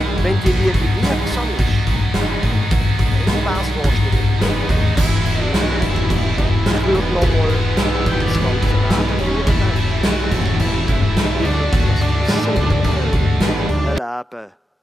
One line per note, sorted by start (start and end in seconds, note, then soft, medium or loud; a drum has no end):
0.00 0.17 B1 medium
0.00 0.43 B2 medium
0.16 0.45 F#2 medium
0.16 0.43 F#3 medium
0.16 kick medium
0.16 open hi-hat soft
0.44 0.67 B1 loud
0.44 0.72 B2 medium
0.44 0.72 F#3 medium
0.44 0.72 B3 medium
0.44 0.72 D#4 medium
0.44 0.73 F#4 medium
0.44 kick loud
0.44 crash loud
0.72 0.95 B1 medium
0.72 1.00 B2 medium
0.72 1.01 F#3 medium
0.72 1.02 B3 medium
0.72 1.02 D#4 medium
0.72 1.03 F#4 loud
0.72 kick medium
0.72 open hi-hat medium
1.01 1.24 B1 medium
1.01 1.30 B2 medium
1.01 1.29 F#3 medium
1.01 1.30 B3 medium
1.01 1.31 D#4 medium
1.01 1.31 F#4 loud
1.01 snare loud
1.01 open hi-hat medium
1.30 1.52 B1 medium
1.30 1.56 B2 medium
1.30 1.57 F#3 medium
1.30 1.59 B3 medium
1.30 1.58 D#4 medium
1.30 1.58 F#4 medium
1.30 open hi-hat medium
1.57 1.80 B1 medium
1.57 1.83 B2 medium
1.57 1.84 F#3 medium
1.57 1.86 B3 loud
1.57 1.85 D#4 loud
1.57 1.85 F#4 loud
1.57 kick loud
1.57 open hi-hat medium
1.84 2.08 B1 medium
1.84 2.11 B2 medium
1.84 2.12 F#3 medium
1.84 2.13 B3 medium
1.84 2.13 D#4 medium
1.84 2.13 F#4 medium
1.84 kick medium
1.84 open hi-hat medium
2.12 2.36 F#1 medium
2.12 2.39 B2 medium
2.12 2.40 F#3 medium
2.12 2.41 B3 medium
2.12 2.41 D#4 medium
2.12 2.41 F#4 medium
2.12 snare medium
2.12 open hi-hat medium
2.41 2.64 A2 medium
2.41 2.68 B2 medium
2.41 2.69 F#3 medium
2.41 2.69 B3 medium
2.41 2.70 D#4 medium
2.41 2.70 F#4 medium
2.41 kick medium
2.41 open hi-hat medium
2.70 2.93 B1 medium
2.70 2.97 B2 medium
2.70 2.98 F#3 medium
2.70 2.97 B3 medium
2.70 2.98 D#4 medium
2.70 2.98 F#4 loud
2.70 kick loud
2.70 open hi-hat medium
2.98 3.21 B1 medium
2.98 3.25 B2 medium
2.98 3.25 F#3 medium
2.98 3.26 B3 medium
2.98 3.27 D#4 medium
2.98 3.26 F#4 medium
2.98 kick medium
2.98 open hi-hat medium
3.26 3.49 B1 medium
3.26 3.54 B2 medium
3.26 3.54 F#3 medium
3.26 3.55 B3 medium
3.26 3.55 D#4 medium
3.26 3.56 F#4 medium
3.26 snare loud
3.26 open hi-hat medium
3.55 3.77 B1 medium
3.55 3.82 B2 medium
3.55 3.83 F#3 medium
3.55 3.84 B3 medium
3.55 3.84 D#4 medium
3.55 3.84 F#4 medium
3.55 open hi-hat medium
3.84 4.06 B1 medium
3.84 4.11 B2 loud
3.84 4.12 F#3 loud
3.84 4.12 B3 loud
3.84 4.12 D#4 loud
3.84 4.12 F#4 medium
3.84 kick loud
3.84 open hi-hat medium
4.12 4.34 B1 medium
4.12 4.38 B2 medium
4.12 4.39 F#3 medium
4.12 4.39 B3 loud
4.12 4.40 D#4 medium
4.12 4.39 F#4 loud
4.12 kick medium
4.12 open hi-hat soft
4.39 4.62 F#1 medium
4.39 4.67 B2 medium
4.39 4.68 F#3 medium
4.39 4.68 B3 medium
4.39 4.70 B3 loud
4.39 4.69 D#4 medium
4.39 4.69 F#4 medium
4.39 snare loud
4.39 open hi-hat medium
4.68 4.90 D#2 medium
4.68 4.95 B2 medium
4.68 4.95 F#3 medium
4.68 4.95 B3 medium
4.68 4.97 D#4 medium
4.68 4.96 D#4 medium
4.68 4.96 F#4 medium
4.68 kick medium
4.68 open hi-hat medium
4.96 5.50 E1 medium
4.96 7.21 E2 loud
4.96 7.21 B2 medium
4.96 7.22 E3 medium
4.96 7.21 G#3 medium
4.96 7.19 B3 medium
4.96 7.22 B3 medium
4.96 7.19 E4 medium
4.96 5.42 E4 loud
4.96 7.20 G#4 medium
4.96 kick loud
4.96 crash loud
4.96 crash medium
5.00 7.23 E4 medium
5.26 crash medium
5.42 5.53 D4 loud
5.53 5.79 B1 medium
5.53 5.80 F#4 loud
5.53 snare loud
5.53 crash medium
5.81 6.08 E1 loud
5.81 6.37 E4 loud
5.81 kick medium
5.81 crash medium
5.96 kick medium
6.10 6.36 E1 medium
6.10 kick loud
6.10 crash medium
6.38 6.64 E1 medium
6.38 6.96 E4 loud
6.38 kick medium
6.38 crash medium
6.66 6.92 B1 loud
6.66 snare loud
6.66 crash medium
6.93 7.19 E1 medium
6.93 8.91 B3 medium
6.93 crash medium
7.21 7.74 E1 medium
7.21 9.45 E2 medium
7.21 9.45 B2 medium
7.21 9.45 E3 medium
7.21 9.46 G#3 medium
7.21 9.46 B3 loud
7.21 9.44 E4 medium
7.21 9.46 E4 medium
7.21 9.44 G#4 medium
7.21 9.44 B4 medium
7.21 kick loud
7.21 crash medium
7.50 crash medium
7.77 8.04 B1 medium
7.77 8.06 E5 medium
7.77 snare loud
7.77 crash medium
8.06 8.32 E1 medium
8.06 8.21 G5 medium
8.06 kick medium
8.06 crash medium
8.20 8.38 D5 medium
8.20 kick medium
8.35 8.60 E1 loud
8.35 8.63 B4 loud
8.35 kick medium
8.35 crash medium
8.63 8.88 E1 medium
8.63 8.91 B4 loud
8.63 kick medium
8.63 crash medium
8.90 9.16 B1 loud
8.90 9.20 B3 loud
8.90 snare loud
8.90 crash medium
9.17 9.44 E1 medium
9.17 9.46 C#4 medium
9.17 crash medium
9.46 9.99 E1 medium
9.46 11.42 E3 loud
9.46 11.42 A3 medium
9.46 11.43 C#4 medium
9.46 11.43 E4 loud
9.46 10.04 E4 loud
9.46 11.43 E4 medium
9.46 11.43 A4 medium
9.46 kick loud
9.46 crash medium
9.76 crash medium
10.01 10.28 B1 loud
10.01 10.56 F#4 loud
10.01 snare loud
10.01 crash medium
10.31 10.57 E1 loud
10.31 kick medium
10.31 crash medium
10.45 kick medium
10.60 10.85 E1 loud
10.60 11.01 E4 medium
10.60 kick medium
10.60 crash medium
10.88 11.14 E1 medium
10.88 kick medium
10.88 crash medium
11.02 11.45 E4 loud
11.15 11.41 B1 medium
11.15 snare loud
11.15 crash medium
11.43 11.69 D2 medium
11.43 13.67 D3 medium
11.43 13.68 A3 medium
11.43 11.72 D4 medium
11.43 13.68 D4 loud
11.43 13.96 D4 medium
11.43 13.68 F#4 loud
11.43 13.96 F#4 medium
11.43 13.96 A4 medium
11.43 crash medium
11.72 12.25 D2 medium
11.72 12.01 F#4 loud
11.72 kick loud
11.72 crash medium
12.01 13.09 D4 medium
12.01 crash medium
12.28 12.54 A2 medium
12.28 snare loud
12.28 crash medium
12.56 12.82 D2 loud
12.56 kick medium
12.56 crash medium
12.70 kick medium
12.84 13.11 D2 medium
12.84 kick medium
12.84 crash medium
13.13 13.39 D2 medium
13.13 kick medium
13.13 crash medium
13.40 13.66 A1 medium
13.40 13.68 B3 loud
13.40 snare loud
13.40 crash medium
13.68 13.95 D2 medium
13.68 13.98 D4 medium
13.68 crash medium